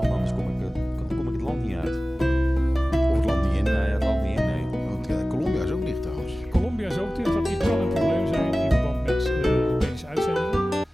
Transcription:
<<
  \new Staff \with { instrumentName = "Resonator guitar played with a steel bar" } { \time 6/8 \key e \minor \tempo 4. = 55 dis''4 r4. b'8 | c''8. d''16 e''8 d''8 c''8 e''8 | dis''2 r4 | r8 b'8 d''8 cis''8 e''8 dis''16 e''16 |
dis''8 b'16 c''16 a'8 b'8 a'16 b'16 g'8 | }
  \new Staff \with { instrumentName = "Nylon-string guitar" } { \time 6/8 \key e \minor << { dis'8 b8 dis'8 e'8 b8 e'8 | e'8 c'8 e'8 c'8 a8 c'8 | dis'8 b8 dis'8 fis'8 dis'8 b8 | b8 g'8 e'16 g'16 <fis ais cis' e'>8 e'8 cis'8 |
b8 fis'8 dis'8 b8 g'8 b16 d'16 | } \\ { b,4 r8 b,4 r8 | c4 r8 c4 r8 | b,4 r8 fis4 r8 | e,4 r8 fis,4 r8 |
b,4 r8 e,4 r8 | } >> }
  \new Staff \with { instrumentName = "Upright bass" } { \clef bass \time 6/8 \key e \minor b,,4 b,,8 b,,4. | c,4 c,8 c,4. | b,,4 b,,8 b,,4. | e,4 e,8 fis,4 fis,8 |
b,,4 b,,8 e,4 fis,8 | }
  \new DrumStaff \with { instrumentName = "Drums" } \drummode { \time 6/8 r4. r4. | r4. r4. | r4. r4. | <hh bd>8 hh8 hh8 <hh sn>8 hh8 hh8 |
<hh bd>8 hh8 hh8 <hh bd sn>8 hh8 hh8 | }
>>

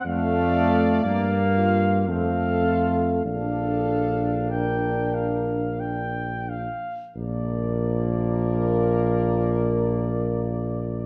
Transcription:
<<
  \new Staff \with { instrumentName = "Flugelhorn" } { \time 3/4 \key bes \major \tempo 4 = 46 f''4 f''4 f''4 | f''4 g''8 f''8 g''8 f''8 | d''2. | }
  \new Staff \with { instrumentName = "French horn section" } { \time 3/4 \key bes \major d''4. f'8 a'4 | a'4 bes'4. r8 | bes'2. | }
  \new Staff \with { instrumentName = "Trombone section" } { \time 3/4 \key bes \major a4 bes4 c'8 f'8 | d'2~ d'8 r8 | bes2. | }
  \new Staff \with { instrumentName = "Euphonium" } { \time 3/4 \key bes \major a4 bes4 a4 | d'4 d'4. r8 | f2. | }
  \new Staff \with { instrumentName = "Tuba" } { \clef bass \time 3/4 \key bes \major f,4 g,4 f,4 | bes,,2~ bes,,8 r8 | bes,,2. | }
>>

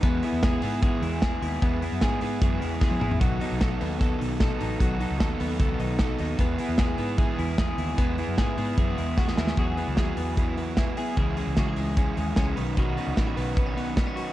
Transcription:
<<
  \new Staff \with { instrumentName = "Clean electric guitar" } { \time 4/4 \key e \major \tempo 4 = 151 b8 e'8 gis'8 b8 gis'8 e'8 gis'8 e'8 | b8 e'8 gis'8 b8 gis'8 e'8 gis'8 e'8 | fis8 dis'8 a'8 b8 a'8 dis'8 a'8 dis'8 | fis8 dis'8 a'8 b8 a'8 dis'8 a'8 dis'8 |
b8 e'8 gis'8 b8 gis'8 e'8 gis'8 e'8 | b8 e'8 gis'8 b8 gis'8 e'8 fis'16 gis'16 e'8 | <fis gis'>8 b8 gis'8 b8 e'8 b8 e'8 gis'8 | <e gis'>8 gis8 fis'16 gis'16 gis8 cis'8 gis8 cis'8 dis8 |
<dis fis'>8 b8 e'16 fis'16 b8 b16 cis'16 b8 b16 cis'16 fis'8 | }
  \new Staff \with { instrumentName = "Overdriven electric guitar" } { \time 4/4 \key e \major <e gis b e' gis'>8 <b e' gis'>8 <gis b e' gis'>8 <b e' gis'>8 <e gis b e' gis'>4 <gis b e' gis'>4 | <e gis b e' gis'>8 <b e' gis'>8 <gis b e' gis'>8 <b e' gis'>8 <e gis b e' gis'>4 <gis b e' gis'>8 <b e' gis'>8 | <b, dis fis b dis' a'>8 <fis b dis' a'>8 <fis b dis' a'>4 <b, dis fis b dis' a'>4 <fis b dis' a'>8 <fis b dis' a'>8 | <b, dis fis b dis' a'>8 <fis b dis' a'>8 <fis b dis' a'>8 <fis b dis' a'>8 <b, dis fis b dis' a'>4 <fis b dis' a'>4 |
<e gis b e' gis'>8 <b e' gis'>8 <gis b e' gis'>8 <b e' gis'>8 <e gis b e' gis'>4 <gis b e' gis'>4 | <e gis b e' gis'>8 <b e' gis'>8 <gis b e' gis'>8 <b e' gis'>8 <e gis b e' gis'>4 <gis b e' gis'>4 | <e fis b e' gis'>8 <b e' gis'>8 <fis b e' gis'>4 <e fis b e' gis'>4 <fis b e' gis'>8 <b e' gis'>8 | <cis gis cis' e' gis'>8 <cis' e' gis'>8 <gis cis' e' gis'>4 <cis gis cis' e' gis'>4 <gis cis' e' gis'>8 <fis cis' dis' b'>8 |
<b, dis fis cis' dis' b'>8 <fis cis' dis' b'>8 <fis cis' dis' b'>8 <fis cis' dis' b'>8 <b, dis fis cis' dis' b'>4 <fis cis' dis' b'>4 | }
  \new Staff \with { instrumentName = "Fingered electric bass" } { \clef bass \time 4/4 \key e \major e,8 r16 e,8. gis,4 e,4 dis,8 | e,8. fis,16 gis,8 gis,8 fis,8 e,4 a,,8 | b,,8 r16 b,,8. dis,4 b,,4 a,,8 | b,,8. cis,16 dis,8 dis,8 cis,8 b,,4 dis,8 |
e,8 r16 e,8. gis,4 e,4 dis,8 | e,8. fis,16 gis,8 gis,8 fis,8 e,4 dis,8 | e,8. cis,16 dis,8 e,2 r8 | cis,8. cis,16 cis8 cis,4 dis,8 cis,8 b,,8~ |
b,,8. cis,16 a,,8 b,,2 r8 | }
  \new DrumStaff \with { instrumentName = "Drums" } \drummode { \time 4/4 <hh bd>8 hho8 <hh bd sn>8 hho8 <hh bd>8 hho8 <hh bd sn>8 hho8 | <hh bd>8 hho8 <hh bd sn>8 hho8 <hh bd>8 hho8 <bd sn>16 tommh16 toml16 tomfh16 | <hh bd>8 hho8 <hh bd sn>8 hho8 <hh bd>8 hho8 <hh bd sn>8 hho8 | <hh bd>8 hho8 <hh bd sn>8 hho8 <hh bd>8 hho8 <hh bd sn>8 hho8 |
<hh bd>8 hho8 <hh bd sn>8 hho8 <hh bd>8 hho8 <hh bd sn>8 hho8 | <hh bd>8 hho8 <hh bd sn>8 hho8 <hh bd>8 hho8 <bd sn>16 sn16 sn16 sn16 | <hh bd>8 hho8 <hh bd sn>8 hho8 <hh bd>8 hho8 <hh bd sn>8 hho8 | <hh bd>8 hho8 <hh bd sn>8 hho8 <hh bd>8 hho8 <hh bd sn>8 hho8 |
<hh bd>8 hho8 <hh bd sn>8 hho8 <hh bd>8 hho8 <hh bd sn>8 hho8 | }
>>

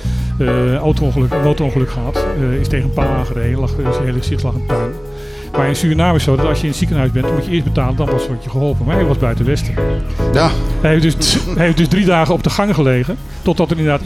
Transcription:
<<
  \new Staff \with { instrumentName = "Grand piano" } { \time 4/4 \key a \major \tempo 4 = 71 r8 <d' fis' a' cis''>16 r8. <d' fis' a' cis''>16 r8. <d' fis' a' cis''>16 <a' cis''>16 r8 <d' fis' a' cis''>16 r16 | r8 <d' fis' a' b'>16 r8. <d' fis' a' b'>16 r8. <d' fis' a' b'>16 <a' b'>16 r8 <d' fis' a' b'>16 r16 | r8 <cis' e' gis' b'>16 r8. <cis' e' gis' b'>16 r8. <cis' e' gis' b'>16 r8. <cis' e' gis' b'>16 r16 | <cis' e' gis' b'>1 | }
  \new Staff \with { instrumentName = "Fingered electric bass" } { \clef bass \time 4/4 \key a \major b,,4 b,,8 r4. fis,,8 d,16 r16 | e,,4 fis,,8 r4. e,,8 gis,,16 r16 | a,,4 a,,8 r8. fis,,16 gis,,8 a,,8 gis,,16 r16 | a,,1 | }
>>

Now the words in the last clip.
eh, auto-ongeluk, een motorongeluk gehad. Eh, is tegen een paal aangereden, lag, zijn hele gezicht lag in puin. Maar in Suriname is het zo dat als je in het ziekenhuis bent, dan moet je eerst betalen, dan pas word je geholpen. Maar hij was buiten Westen. Ja. Hij heeft, dus, hij heeft dus drie dagen op de gang gelegen, totdat er inderdaad